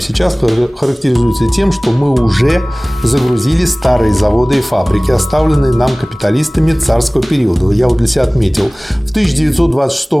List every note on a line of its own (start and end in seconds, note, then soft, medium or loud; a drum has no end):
0.14 0.45 C#2 loud
0.14 kick loud
0.14 closed hi-hat medium
0.33 closed hi-hat medium
0.48 snare loud
0.48 closed hi-hat medium
0.83 open hi-hat medium
1.15 1.63 C#2 loud
1.15 1.79 B5 medium
1.15 kick loud
1.15 closed hi-hat medium
1.48 kick loud
1.48 closed hi-hat medium
1.83 snare loud
1.83 closed hi-hat medium
2.16 2.47 B1 medium
2.16 2.34 C#6 medium
2.16 kick medium
2.16 closed hi-hat medium
2.49 2.80 E6 medium
2.49 kick medium
2.49 closed hi-hat medium
2.68 muted upright bass stroke soft
2.84 3.15 C#2 medium
2.84 3.15 E6 medium
2.84 kick loud
2.84 closed hi-hat medium
3.02 closed hi-hat medium
3.17 snare loud
3.17 closed hi-hat medium
3.51 3.68 C#2 medium
3.51 kick medium
3.51 closed hi-hat medium
3.85 4.33 E2 loud
3.85 4.48 B5 medium
3.85 kick loud
3.85 closed hi-hat medium
4.18 kick loud
4.18 closed hi-hat medium
4.53 snare loud
4.53 closed hi-hat medium
4.86 5.17 F#2 loud
4.86 5.03 C#6 medium
4.86 kick medium
4.86 closed hi-hat medium
5.04 kick medium
5.19 5.50 E6 medium
5.19 closed hi-hat medium
5.38 muted upright bass stroke soft
5.38 kick medium
5.38 snare soft
5.53 5.84 C#2 medium
5.53 5.83 E6 medium
5.53 kick loud
5.53 closed hi-hat medium
5.72 closed hi-hat medium
5.87 snare loud
5.87 closed hi-hat medium
6.22 closed hi-hat medium
6.55 7.03 C#2 loud
6.55 kick loud
6.55 closed hi-hat medium
6.88 kick loud
6.88 closed hi-hat medium
7.22 snare loud
7.22 closed hi-hat medium
7.56 7.87 B1 medium
7.56 kick medium
7.56 closed hi-hat medium
7.89 kick medium
7.89 closed hi-hat medium
8.08 muted upright bass stroke soft
8.23 8.54 C#2 medium
8.23 kick loud
8.23 closed hi-hat medium
8.42 closed hi-hat medium
8.57 snare loud
8.57 closed hi-hat medium
8.90 9.07 C#2 medium
8.90 kick medium
8.90 closed hi-hat medium
9.24 9.71 E2 loud
9.24 kick loud
9.24 closed hi-hat medium
9.57 kick loud
9.57 closed hi-hat medium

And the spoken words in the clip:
сейчас, характеризуется тем, что мы уже загрузили старые заводы и фабрики, оставленные нам капиталистами царского периода. Я вот для себя отметил. В 1926